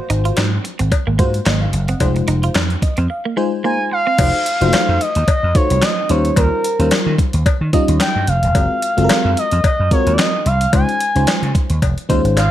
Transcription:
Already playing: A#3 F4 F#4 C5
0.10 G#1 D#4, closed hi-hat
0.25 F4, closed hi-hat
0.37 G#2 D#4, snare, clap, closed hi-hat, cowbell
0.64 muted clean electric guitar stroke, closed hi-hat
0.79 G#1 C4, closed hi-hat
0.92 muted clean electric guitar stroke, kick, closed hi-hat, cowbell
1.07 G#1 A#3
1.19 G#2 G#3 A#3 F4 F#4 C5, kick, closed hi-hat
1.34 closed hi-hat
1.46 G#1 A#3 C5 D#5, snare, clap, closed hi-hat, cowbell
1.61 F5
1.73 F#1, muted clean electric guitar stroke, closed hi-hat
1.88 C4 D#5 F#5, closed hi-hat
2.00 F1 G#3 D#4 F4 C5, kick, closed hi-hat, cowbell
2.16 muted clean electric guitar stroke, closed hi-hat
2.28 F1 D#4, closed hi-hat
2.43 F4, closed hi-hat
2.54 F2 D#4, snare, clap, closed hi-hat, cowbell
2.70 closed hi-hat
2.82 D#5, muted clean electric guitar stroke, kick, closed hi-hat
2.97 F2 C4, closed hi-hat
3.10 F5, muted clean electric guitar stroke
3.25 A#3
3.37 G#3 D#4 F4 C5 G#5
3.64 G#3 A#3 D#4 F4 C5 G#5 A#5
3.91 F5 C6, muted clean electric guitar stroke
4.07 C4
4.18 F1 A3 D#4 F4 F#4 C5, kick, closed hi-hat, crash, cowbell
4.46 closed hi-hat
4.61 F1 F#3 D#4 F4 F#4 C5, closed hi-hat
4.67 A3
4.73 muted slap bass stroke, snare, clap, closed hi-hat, cowbell
4.89 F2
5.01 D#5, closed hi-hat
5.15 D#2, closed hi-hat
5.28 D#5, muted slap bass stroke, kick, closed hi-hat, cowbell
5.43 F2
5.55 A3 D#4 F4 F#4 C5 C#5, kick, closed hi-hat
5.70 C2, closed hi-hat
5.82 D#5, snare, clap, closed hi-hat, cowbell
6.09 D#2 G3 C#4 D#4 F4 C5 C#5, closed hi-hat
6.25 closed hi-hat
6.36 D#2 A#4, kick, closed hi-hat, cowbell
6.64 closed hi-hat
6.79 D#2 G3 C#4 D#4 F4 C5, closed hi-hat
6.91 muted slap bass stroke, snare, clap, closed hi-hat, cowbell
7.06 D#3
7.18 kick, closed hi-hat
7.33 D#2, closed hi-hat
7.46 kick, closed hi-hat, cowbell
7.61 D#3
7.73 G3 C#4 D#4 F4 D#5, kick, closed hi-hat
7.88 D#2, closed hi-hat
8.01 G5, snare, clap, closed hi-hat, cowbell
8.16 G2
8.27 F1 F5, closed hi-hat
8.43 D#1, closed hi-hat
8.55 F#1 G#3 C4 F4 F#4 A#4, kick, closed hi-hat, cowbell
8.82 closed hi-hat
8.97 F#1 G#3 C4 F4 F#4 A4, closed hi-hat
9.04 A#4
9.09 muted slap bass stroke, snare, clap, closed hi-hat, cowbell
9.25 F#2
9.37 D#5, closed hi-hat
9.51 F2, closed hi-hat
9.64 D#5, muted slap bass stroke, kick, closed hi-hat, cowbell
9.80 F#2
9.91 G#3 C4 F4 F#4 A#4 C#5, kick, closed hi-hat
10.07 D#2, closed hi-hat
10.13 D5
10.19 D#5, snare, clap, closed hi-hat, cowbell
10.46 C2 F5, closed hi-hat
10.61 closed hi-hat
10.73 C#2 G#3 C#4 D#4 F4 C5 G#5, kick, closed hi-hat, cowbell
10.89 closed hi-hat
11.01 closed hi-hat
11.15 C#2 G#3 C#4 D#4 F4 C5, closed hi-hat
11.27 muted slap bass stroke, snare, clap, closed hi-hat, cowbell
11.43 C#3, closed hi-hat
11.55 kick, closed hi-hat
11.70 D#2, closed hi-hat
11.82 F1, kick, closed hi-hat, cowbell
11.98 closed hi-hat
12.09 D#2 G#3 C#4 D#4 F4 C5, kick, closed hi-hat
12.24 G#1, closed hi-hat
12.36 G#1 F5, clap, closed hi-hat, cowbell

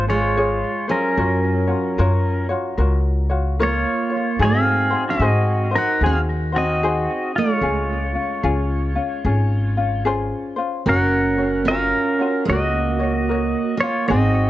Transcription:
Already playing: G#1
0.08 G#3 F4 G#4 C#5
0.37 F4 G#4 C#5
0.88 F#3 C#4 F4 G#4 A#4 C5
1.17 F#2 F4 F#4 A#4 C#5
1.67 F4 F#4 C#5
1.98 F#2 F4 F#4 A#4 C#5
2.49 F4 F#4 C#5
2.77 C#2 F4 F#4 A#4 C#5
3.30 F4 F#4 C#5
3.59 A#3 F4 A#4 C#5
3.64 F4
4.10 F4 C#5
4.39 G#2 D#4 F#4 G#4 C5
4.43 C4 F5
4.90 D#4 F#4 C5
5.09 C4 F#4 E5
5.20 G#2 D#4 F#4 G#4 C5
5.27 D#5
5.71 D#4 F#4 C5
5.75 D#4 A#4 F#5
6.01 D#2 D#4 F#4 G#4 C5
6.06 C4 F5
6.52 C4 D#4 F#4 C5
6.58 D#5
6.83 D#4 F#4 G#4 C5
7.35 G#3 D#4 F4 C#5
7.61 C#2 C#4 F4 G#4
8.15 C#4 F4
8.43 C#2 C#4 F4 G#4
8.95 C#4 F4
9.25 G#1 C#4 F4 G#4
9.77 C#4 F4
10.05 C#4 F4 G#4 C5
10.56 C#4 F4 C5
10.86 F#1 C#4 F#4 A#4 C#5 F#5
11.38 F#4 C#5
11.65 C#4 F4 F#4 A#4 F5
11.70 A#4 C#5
12.19 F4 F#4 C#5
12.45 C#2 A#3 F#4 A#4
12.49 F#4 C#5 D#5
12.99 F#4 C#5
13.29 F#4 A#4 C#5
13.77 A#3 C#5
13.83 F4
14.08 G#1 C4 D#4 F#4 G#4 C5 D#5
14.12 F#4

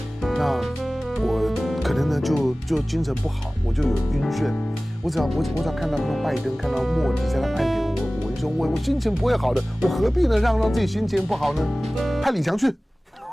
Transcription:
Already playing: A1 E3 A3 D4 G4
0.21 G1 E3 A3 B3 D4 F#4, kick, ride
0.36 E1, ride
0.61 snare
0.76 C4, hi-hat pedal, ride
1.01 B3, ride
1.16 A1 A3, ride
1.56 E2 F#3 B3 C4 E4 A4, hi-hat pedal, ride
1.82 B3, kick, ride
1.96 E1
2.22 F#3 B3 E4 A4
2.36 hi-hat pedal, ride
2.61 kick, ride
2.76 A1, ride
3.16 G1, hi-hat pedal, ride
3.42 ride
3.56 E1
3.82 F#3 B3 E4 A4, ride
3.96 hi-hat pedal, ride
4.22 E3 A3 D4 G4
4.35 A1, ride
4.77 hi-hat pedal, ride
5.02 E2
5.17 E1 D3 G3 C4 F#4, ride
5.30 snare
5.43 snare
5.57 D4, hi-hat pedal, ride
5.82 ride
5.97 A1 E3 A3 C4 D4 G4, ride
6.36 hi-hat pedal, ride
6.62 B3, kick, ride
6.77 B1, ride
7.02 G3 C4 F#4 B4
7.17 C4, hi-hat pedal, ride
7.42 A#1 D4
7.56 G1 E4, ride
7.96 G3 C4 F#4 B4, hi-hat pedal, ride
8.21 ride
8.36 B1, ride
8.62 E3 A3 D4 G4
8.76 hi-hat pedal, ride
9.02 ride
9.16 A1, ride
9.56 hi-hat pedal, ride
9.82 D3 G3 C4 F#4, ride
9.96 B1
10.36 hi-hat pedal, ride
10.62 F#3 B3 E4 A4, ride
10.76 G1, ride
11.16 A#1, hi-hat pedal, ride
11.30 snare
11.43 snare, ride
11.56 B1 E3 A3 D4 G4, ride
11.82 snare
11.95 B3 D4, hi-hat pedal, ride

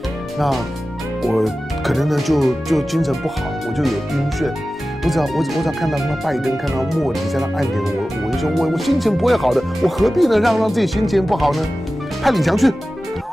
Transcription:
0.03 A#1 F3 G#3 A#3 C4 D4 F4 G#4 A#4 D5, kick, closed hi-hat
0.28 snare, closed hi-hat
0.41 G#1
0.51 A#1 F3 G#3 A#3 C4 D4 F4 G#4 A#4 C5, snare, closed hi-hat
0.76 closed hi-hat
0.98 F3 G#3 A#3 D4 F4 G#4 C5, closed hi-hat
1.02 C4
1.23 A#3 D4 G#4, closed hi-hat
1.46 D2 F#5, closed hi-hat
1.51 F5
1.58 F#5
1.70 D#2 F#3 A#3 C#4 D#4 F4 A#4 F5, kick, closed hi-hat
1.93 D#5, closed hi-hat
2.07 D#3
2.18 F#3 A#3 C#4 D#4 F4 G#4, snare, closed hi-hat
2.29 D#2
2.41 C3 A#3 C#4 F4 C#5, snare, closed hi-hat
2.53 D#2
2.65 F#3 A#3 C#4 D#4 F4 A#4, closed hi-hat
2.76 A#1
2.89 muted fingered electric bass stroke, closed hi-hat
3.01 A#1
3.13 F#3 A#3 C#4 F4 F5, closed hi-hat
3.36 G#1 D#3 G#3 A#3 C4 D#4 F#4 A#4 F#5, kick, closed hi-hat
3.61 closed hi-hat
3.73 F#1
3.83 G#1 D#3 G#3 A#3 C4 D#4 F#4 C5 D#5, snare, closed hi-hat
4.07 A#3 C4 F#4 F5, snare, closed hi-hat
4.32 D#3 G#3 A#3 C4 D#4 F#4 G#4 F#5, kick, closed hi-hat
4.55 A#3 C4 F#4 A#5, closed hi-hat
4.79 C2 D#3 A#3 C4 F#4 G#5, closed hi-hat
5.02 C#2 F3 G#3 C4 C#4 D#4 F4 G#4 C5 G#5, kick, closed hi-hat
5.26 A#5, closed hi-hat
5.39 C#3
5.48 F3 G#3 C4 C#4 D#4 F4 G#4 A#4 G#5, snare, closed hi-hat
5.62 C#2
5.72 A#2 G#3 C4 G#4 G#5, closed hi-hat
5.84 C#2
5.96 F3 G#3 C4 C#4 D#4 F4 G#4 C5 F5, closed hi-hat
6.08 G#1
6.20 F#5, muted fingered electric bass stroke, closed hi-hat
6.32 C#3
6.44 F3 G#3 C4 G#4 F5, closed hi-hat
6.67 F#2 E3 G#3 A#3 C#4 E4 F#4 G#4 A#4 E5, kick, closed hi-hat
6.91 D#5, closed hi-hat
7.02 E2
7.14 F#2 E3 G#3 A#3 C#4 E4 F#4 G#4 C#5, snare, closed hi-hat
7.39 A#3 C#4 G#4, closed hi-hat
7.61 E3 G#3 A#3 C#4 E4 F#4 G#4 C5, closed hi-hat
7.85 A#3 C#4 G#4, closed hi-hat
8.00 A#4
8.09 C2 E3 A#3 C#4 G#4 F#5, closed hi-hat
8.32 F2 E3 G3 A3 C4 F4 G4 F5, kick, closed hi-hat
8.37 A4
8.57 closed hi-hat
8.68 F3
8.80 E3 G3 A3 C4 E4 F4 G4 C5, snare, closed hi-hat
8.91 F2
9.04 D3, closed hi-hat
9.16 F2
9.28 E3 G3 A3 C4 E4 F4 G4 A4, snare, closed hi-hat
9.39 C2
9.52 muted fingered electric bass stroke, snare, closed hi-hat
9.63 F2
9.74 E3 A3 C4 G4, snare, closed hi-hat
9.97 G#2 F#3 A#3 C4 D#4 F4 A#4, kick, closed hi-hat
10.22 closed hi-hat
10.35 F#2
10.45 G#2 F#3 A#3 C4 D#4 F4 A#4, snare, closed hi-hat
10.69 closed hi-hat
10.92 C2 E3 G#3 A#3 C4 D#4 E4 G#4 A#4, kick, high tom
11.04 high tom
11.17 F#5
11.28 E5, mid tom
11.39 C3 E3 A#3 D#4 G#4 D#5, kick
11.52 snare
11.63 F2 G3 C4 D#4 F4 A4, kick, closed hi-hat
11.87 D3, kick, closed hi-hat
12.00 D5
12.10 C2 G3 C4 D#4 F4 A4 D#5, snare, closed hi-hat
12.23 D5
12.33 C4 D#4 A4 C5, closed hi-hat
12.45 F2 A#4
12.56 G3 C4 D#4 F4 A4 C5, closed hi-hat
12.71 C4
12.81 D#4, closed hi-hat
12.97 G4
13.03 G3 C4 D#4 A4, closed hi-hat
13.07 A4
13.15 F2 A#4

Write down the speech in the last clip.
那我可能呢就就精神不好，我就有晕眩。我只要我我只要看到看到拜登，看到莫迪，加上岸田，我我文兄，我我心情不会好的。我何必呢让让自己心情不好呢？派李强去。